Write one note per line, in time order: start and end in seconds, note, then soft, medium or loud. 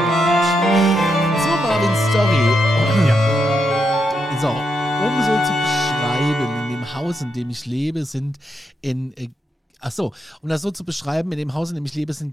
0.00 0.26 E3 medium
0.00 0.59 F4 loud
0.00 0.29 A#5 medium
0.10 0.28 E5 loud
0.27 0.61 F3 medium
0.27 0.63 F5 loud
0.27 0.63 A5 medium
0.61 0.96 G3 medium
0.61 1.67 D4 medium
0.61 0.95 A#4 loud
0.61 0.97 G5 medium
0.96 1.35 E3 medium
0.96 1.13 C5 medium
0.96 1.33 A5 medium
1.14 1.22 D5 medium
1.33 1.69 D3 medium
1.33 1.71 E5 loud
1.33 1.74 A#5 medium
1.69 2.84 A2 medium
1.69 2.83 E4 loud
1.69 1.90 C5 medium
1.69 2.89 C6 loud
1.89 2.07 D5 medium
2.07 2.15 E5 medium
2.27 2.48 D5 medium
2.47 2.66 C5 medium
2.65 2.88 D5 medium
2.85 3.29 A2 medium
2.85 4.11 C#4 medium
2.85 3.50 E5 medium
2.85 4.15 C#6 loud
3.27 3.71 D3 medium
3.49 3.72 F5 medium
3.69 4.13 C#3 medium
3.69 3.94 G5 medium
3.93 4.14 A5 medium
4.14 7.19 D3 medium
4.14 7.19 F#4 medium
4.14 7.21 F#5 medium
4.14 7.21 A5 medium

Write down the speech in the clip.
Ein Quatsch. Zur Marvins Story. Ja. So, um so zu beschreiben, in dem Haus, in dem ich lebe, sind in. Ach so, um das so zu beschreiben, in dem Haus, in dem ich lebe, sind